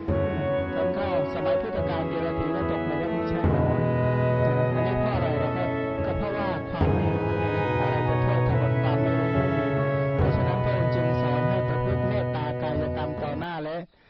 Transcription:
Already playing: harp E3 G#3 B3 E4
0.05 bassoon F#3, harp F#3 A3 C#4, viola A3, cornet F#4, frame drum
0.10 recorder C#5
0.50 viola B3
0.92 viola C#4, cornet E4, recorder C#5
1.36 cornet F#4
1.75 harp E3 B3 E4, bassoon E3, viola C#4, cornet G#4, recorder E5, frame drum
2.61 viola B3, recorder E5, frame drum
3.03 viola A3, cornet A4, frame drum
3.43 bassoon B2, harp B2 B3 D#4, viola G#3, cornet B4, recorder D#5, frame drum
4.30 viola F#3
4.72 viola B3, cornet G#4
5.09 harp A2 A3 C#4 E4, recorder E5
5.14 bassoon A2, viola C#4, cornet A4, frame drum
5.54 recorder E5
5.97 viola C#4, recorder C#5, frame drum
6.39 frame drum
6.78 bassoon G#2, harp G#2 G#3 D#4 G#4, viola D#4, cornet B4, frame drum
6.83 recorder G#5
7.65 bassoon B2, harp B2
8.08 cornet C#5
8.46 bassoon A2, harp A2 A3 C#4 E4, viola C#4, frame drum
8.50 cornet B4, recorder E5
8.92 cornet A4
9.34 harp C#3, bassoon C#3, frame drum
9.77 cornet C#5, frame drum
10.16 bassoon B2, harp B2 B3 D#4, viola B3, recorder D#5, frame drum
10.21 cornet B4
11.90 frame drum
12.75 frame drum
13.17 frame drum

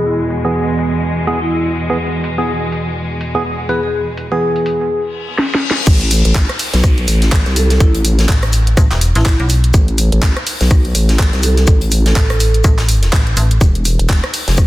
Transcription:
Already playing: string section E2 B2 G#3
0.06 vibraphone E4
0.30 open hi-hat
0.45 synth stab E3 B3 G#4
0.79 open hi-hat
1.27 synth stab E3 B3 G#4, open hi-hat
1.41 vibraphone E4
1.51 vibraphone E4
1.76 open hi-hat
1.90 synth stab E3 B3 G#4
2.24 open hi-hat
2.38 synth stab E3 B3 G#4
2.72 open hi-hat
3.21 open hi-hat
3.35 synth stab E3 B3 G#4
3.69 synth stab E3 B3 B4, vibraphone G#4, open hi-hat
3.83 vibraphone G#4
4.17 open hi-hat
4.32 synth stab E3 B3 G#4, vibraphone G#4
4.56 open hi-hat
4.66 open hi-hat
4.90 reverse cymbal
5.38 snare
5.55 snare
5.71 snare
5.87 wobble bass A1, kick, closed hi-hat, crash, downlifter, shaker
6.01 closed hi-hat
6.11 open hi-hat, shaker
6.25 wobble bass A1, closed hi-hat
6.35 kick, snare, clap, closed hi-hat, shaker
6.49 cross-stick, closed hi-hat
6.59 open hi-hat
6.73 wobble bass B1, snare, closed hi-hat
6.84 kick, cross-stick, closed hi-hat, shaker
6.98 closed hi-hat
7.07 wobble bass A1, open hi-hat, shaker
7.22 snare, closed hi-hat
7.32 kick, cross-stick, snare, clap, closed hi-hat, shaker
7.45 wobble bass C2, snare, closed hi-hat
7.56 vibraphone A4, open hi-hat, shaker
7.70 vibraphone A4, snare, closed hi-hat
7.80 wobble bass A1, vibraphone E4, kick, closed hi-hat, shaker
7.95 closed hi-hat
8.05 open hi-hat, shaker
8.19 snare, closed hi-hat
8.29 fm bass A1, kick, snare, clap, closed hi-hat, shaker
8.42 cross-stick, closed hi-hat
8.53 open hi-hat, shaker
8.67 closed hi-hat
8.77 fm bass A1, kick, cross-stick, closed hi-hat, shaker
8.91 fm bass E1, snare, clap, closed hi-hat
9.01 open hi-hat, shaker
9.15 fm bass A1, vibraphone E4, snare, closed hi-hat
9.25 kick, cross-stick, snare, clap, closed hi-hat, shaker
9.40 fm bass B1, closed hi-hat
9.49 open hi-hat, shaker
9.64 closed hi-hat
9.74 wobble bass A1, kick, closed hi-hat, shaker
9.88 closed hi-hat
9.98 open hi-hat, shaker
10.12 wobble bass A1, closed hi-hat
10.22 kick, snare, clap, closed hi-hat, shaker
10.37 cross-stick, closed hi-hat
10.46 open hi-hat
10.61 wobble bass B1, snare, closed hi-hat
10.71 kick, cross-stick, closed hi-hat, shaker
10.85 closed hi-hat
10.95 wobble bass A1, open hi-hat, shaker
11.09 snare, closed hi-hat
11.19 kick, cross-stick, snare, clap, closed hi-hat, shaker
11.33 wobble bass C2, snare, closed hi-hat
11.42 vibraphone A4, open hi-hat, shaker
11.57 vibraphone A4, snare, closed hi-hat
11.67 wobble bass A1, kick, closed hi-hat, shaker
11.81 closed hi-hat
11.91 open hi-hat, shaker
12.06 vibraphone A4, snare, closed hi-hat
12.16 fm bass A1, kick, snare, clap, closed hi-hat, shaker
12.30 cross-stick, closed hi-hat
12.40 open hi-hat, shaker
12.54 closed hi-hat
12.64 fm bass A1, kick, cross-stick, closed hi-hat, shaker
12.78 snare, clap, closed hi-hat
12.89 open hi-hat, shaker
13.02 snare, closed hi-hat
13.13 fm bass A1, kick, cross-stick, snare, clap, closed hi-hat, shaker
13.27 closed hi-hat
13.36 fm bass A1, open hi-hat, shaker
13.51 closed hi-hat
13.61 wobble bass E1, kick, closed hi-hat, shaker
13.75 closed hi-hat
13.85 open hi-hat, shaker
13.99 wobble bass E1, closed hi-hat
14.09 kick, snare, clap, closed hi-hat, shaker
14.24 cross-stick, closed hi-hat
14.33 open hi-hat
14.48 wobble bass F1, snare, closed hi-hat
14.58 kick, cross-stick, closed hi-hat, shaker

